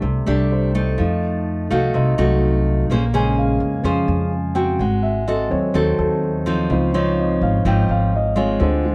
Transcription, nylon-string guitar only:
0.02 0.96 C3 soft
0.26 0.71 A3 medium
0.26 0.71 D4 medium
0.26 0.71 G4 medium
0.75 1.66 A3 medium
0.75 1.67 D#4 medium
0.98 1.91 F3 soft
1.71 2.14 A3 soft
1.71 2.14 D#4 medium
1.71 2.15 F#4 medium
1.94 2.87 C3 medium
2.18 2.86 A3 medium
2.18 2.86 D#4 medium
2.18 2.86 F#4 medium
2.91 3.83 A#3 soft
2.91 3.04 C#4 soft
2.91 3.05 G#4 medium
2.91 3.04 C5 medium
3.14 3.81 C#4 medium
3.14 3.81 G#4 medium
3.14 3.81 C5 medium
3.84 4.77 F3 medium
3.84 4.32 C#4 medium
3.84 4.32 G#4 soft
3.84 4.32 C5 medium
4.55 5.23 C4 medium
4.55 5.23 F#4 medium
4.81 5.73 G#3 medium
5.28 5.58 C4 medium
5.28 5.58 F#4 soft
5.28 5.58 A4 medium
5.74 6.67 D#3 soft
5.74 6.22 C4 soft
5.74 6.22 F#4 soft
5.74 6.22 A4 medium
6.46 6.90 F3 medium
6.46 6.90 C4 medium
6.46 6.90 D#4 medium
6.70 7.63 C#3 soft
6.94 7.62 F3 soft
6.94 7.62 C4 medium
6.94 7.62 D#4 medium
7.65 8.58 G#2 soft
7.65 8.13 F3 soft
7.65 8.13 C4 medium
7.65 8.13 D#4 medium
8.36 8.95 G#3 medium
8.36 8.95 C4 medium
8.36 8.95 F4 medium
8.60 8.95 D3 soft

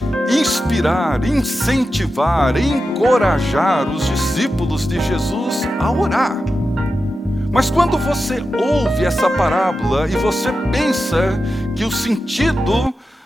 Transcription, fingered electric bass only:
0.00 0.11 G#1 loud
0.47 muted fingered electric bass stroke soft
0.65 0.93 D#2 medium
1.11 1.40 G#1 medium
1.62 1.74 A#1 medium
1.76 muted fingered electric bass stroke soft
1.94 2.06 G#1 medium
2.26 2.38 C2 medium
2.40 2.69 C#2 medium
3.05 muted fingered electric bass stroke soft
3.23 3.51 G#1 medium
3.88 muted fingered electric bass stroke soft
4.02 4.30 C2 medium
4.52 4.64 A#1 medium
4.67 4.95 G1 medium
4.99 5.27 G#1 medium
5.63 muted fingered electric bass stroke soft
5.81 6.09 D#2 medium
6.46 6.58 G#1 medium
6.60 6.75 A#1 medium
6.78 6.90 G#1 medium
6.92 7.07 G1 medium
7.25 7.53 G1 medium
7.57 8.22 G#1 medium
8.22 8.49 G1 medium
8.72 8.86 G#1 medium
8.86 9.14 A#1 medium
9.36 9.48 G1 medium
9.83 10.27 A1 medium
10.47 muted fingered electric bass stroke soft
10.65 10.77 A#1 medium
10.97 muted fingered electric bass stroke soft
11.12 12.03 G#1 medium
12.41 12.69 G#1 loud
12.73 12.87 C#2 medium

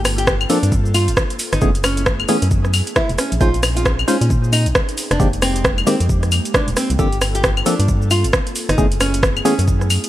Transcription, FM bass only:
0.00 0.46 G1 loud
0.63 1.09 G2 medium
1.08 1.15 G1 medium
1.53 1.59 G1 medium
1.62 2.25 F#1 medium
2.42 2.82 F#2 medium
3.09 3.16 E1 medium
3.32 3.39 A#1 medium
3.41 4.04 A#1 loud
4.21 4.68 A#2 medium
4.66 4.73 A#1 medium
5.11 5.18 F1 medium
5.20 5.84 F1 loud
6.00 6.40 F2 medium
6.68 6.74 D#1 medium
6.90 6.97 C2 medium
6.99 7.63 G1 loud
7.79 8.26 G2 medium
8.24 8.31 G1 medium
8.69 8.76 G1 medium
8.78 9.42 F#1 loud
9.59 9.98 F#2 medium

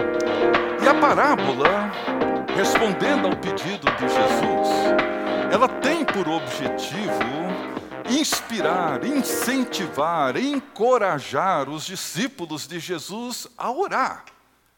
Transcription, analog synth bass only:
0.00 0.22 G1 medium
0.27 0.38 G1 loud
0.41 0.52 D#2 medium
0.82 1.12 D#2 medium
1.10 1.22 G1 medium
1.24 1.35 D#2 loud
1.38 1.49 G2 loud
1.93 2.05 C2 soft
2.07 2.44 C2 medium
2.49 2.60 C2 loud
2.63 2.74 G2 medium
3.04 3.34 G2 medium
3.32 3.44 C2 medium
3.47 3.57 G2 medium
4.16 4.27 C3 loud
4.30 4.40 A#2 loud
4.71 4.82 F1 medium
4.85 4.96 C2 medium
5.27 5.56 C2 medium
5.54 5.66 F1 medium
5.69 5.80 C2 medium
5.82 5.94 F2 loud
6.38 6.49 F1 soft
6.53 6.89 F1 medium
6.94 7.05 F1 medium
7.08 7.19 C2 medium
7.49 7.78 C2 loud
7.77 7.88 F1 medium
7.91 8.02 C2 loud
8.05 8.16 F2 loud
8.60 8.72 G1 soft
8.75 9.11 G1 medium
9.15 9.27 G1 loud
9.30 9.41 D#2 medium
9.71 10.01 D#2 medium
9.99 10.10 G1 medium
10.13 10.24 D#2 loud
10.27 10.38 G2 loud
10.82 10.94 C2 soft
10.97 11.33 C2 medium
11.38 11.49 C2 loud
11.52 11.63 G2 medium
11.93 12.23 G2 medium
12.21 12.33 C2 medium
12.36 12.46 G2 medium
12.91 13.28 C3 medium

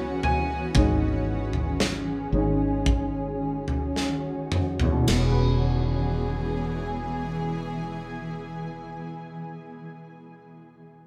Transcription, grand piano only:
0.00 0.77 F#5 loud
0.00 0.24 G#5 medium
0.24 3.91 G#5 loud
0.76 1.45 G#3 medium
0.76 1.45 C#4 medium
0.76 1.45 D#4 medium
2.34 2.83 G#3 soft
2.34 2.83 C#4 soft
2.34 2.83 D#4 medium
4.82 8.72 E2 medium
4.92 8.81 B2 medium
5.02 8.92 E3 soft
5.12 9.02 B3 medium
5.22 9.12 G#4 medium
5.32 9.21 B4 medium

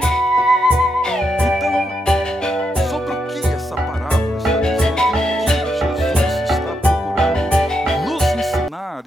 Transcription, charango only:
0.03 0.36 B4 medium
0.03 0.37 D5 medium
0.03 0.37 F#5 medium
0.37 0.54 B4 medium
0.37 0.54 D5 medium
0.37 0.53 F#5 medium
0.54 0.70 D5 soft
0.54 0.71 F#5 medium
0.71 1.04 B4 medium
0.71 1.04 D5 medium
0.71 1.05 F#5 medium
1.05 1.22 B4 medium
1.05 1.22 D5 medium
1.05 1.20 F#5 medium
1.21 1.38 D5 soft
1.21 1.38 F#5 soft
1.38 1.73 G4 medium
1.38 1.72 B4 medium
1.38 1.72 D5 medium
1.38 1.71 G5 medium
1.38 1.73 B5 medium
1.72 1.90 B4 medium
1.72 1.89 D5 medium
1.72 1.90 G5 medium
1.72 1.88 B5 medium
1.89 2.06 B4 soft
1.89 2.06 D5 soft
1.89 2.06 B5 medium
2.06 2.41 G4 medium
2.06 2.41 B4 medium
2.06 2.41 D5 medium
2.06 2.41 G5 medium
2.06 2.41 B5 medium
2.42 2.59 B4 medium
2.42 2.58 D5 medium
2.42 2.59 G5 medium
2.42 2.58 B5 medium
2.59 2.74 B4 soft
2.59 2.75 D5 soft
2.59 2.76 B5 medium
2.75 3.07 B4 medium
2.75 3.08 D5 medium
2.75 3.09 F#5 medium
3.09 3.26 B4 medium
3.09 3.26 D5 medium
3.09 3.25 F#5 medium
3.26 3.43 D5 soft
3.26 3.43 F#5 medium
3.44 3.75 B4 medium
3.44 3.76 D5 medium
3.44 3.77 F#5 medium
3.77 3.94 B4 medium
3.77 3.94 D5 medium
3.77 3.93 F#5 medium
3.94 4.10 D5 soft
3.94 4.10 F#5 medium
4.10 4.44 E4 medium
4.10 4.45 A4 loud
4.10 4.45 C#5 medium
4.10 4.44 E5 medium
4.10 4.45 A5 loud
4.45 4.62 E4 medium
4.45 4.61 A4 medium
4.45 4.62 E5 medium
4.45 4.60 A5 medium
4.61 4.78 E4 medium
4.61 4.78 A4 soft
4.61 4.78 A5 medium
4.78 5.12 E4 medium
4.78 5.13 A4 medium
4.78 5.13 C#5 medium
4.78 5.11 E5 medium
4.78 5.12 A5 medium
5.12 5.30 E4 medium
5.12 5.30 A4 medium
5.12 5.30 E5 medium
5.12 5.30 A5 medium
5.31 5.47 E4 soft
5.31 5.46 A4 soft
5.31 5.46 A5 medium
5.47 5.80 A4 medium
5.47 5.81 C5 medium
5.47 5.81 D5 medium
5.47 5.80 F#5 medium
5.47 5.81 A5 medium
5.81 5.98 A4 medium
5.81 5.97 D5 medium
5.81 5.98 F#5 medium
5.81 5.96 A5 medium
5.98 6.15 A4 medium
5.98 6.15 D5 medium
5.98 6.15 A5 medium
6.15 6.49 A4 medium
6.15 6.50 C5 medium
6.15 6.49 D5 loud
6.15 6.49 F#5 medium
6.15 6.50 A5 loud
6.50 6.67 A4 medium
6.50 6.66 D5 medium
6.50 6.67 F#5 medium
6.50 6.65 A5 medium
6.67 6.84 A4 medium
6.67 6.84 D5 medium
6.67 6.84 A5 medium
6.84 7.18 G4 medium
6.84 7.16 B4 medium
6.84 7.17 D5 loud
6.84 7.16 G5 loud
6.84 7.17 B5 medium
7.17 7.35 B4 medium
7.17 7.34 D5 medium
7.17 7.34 G5 medium
7.17 7.33 B5 medium
7.35 7.50 B4 medium
7.35 7.50 D5 medium
7.35 7.51 B5 medium
7.51 7.85 G4 medium
7.51 7.85 B4 medium
7.51 7.85 D5 medium
7.51 7.84 G5 medium
7.51 7.85 B5 medium
7.85 8.02 B4 medium
7.85 8.02 D5 medium
7.85 8.02 G5 medium
7.85 8.01 B5 medium
8.02 8.18 B4 soft
8.02 8.18 D5 medium
8.02 8.19 B5 medium
8.19 8.51 B4 medium
8.19 8.52 D5 medium
8.19 8.53 F#5 medium
8.53 8.68 B4 medium
8.53 8.68 D5 medium
8.53 8.68 F#5 medium

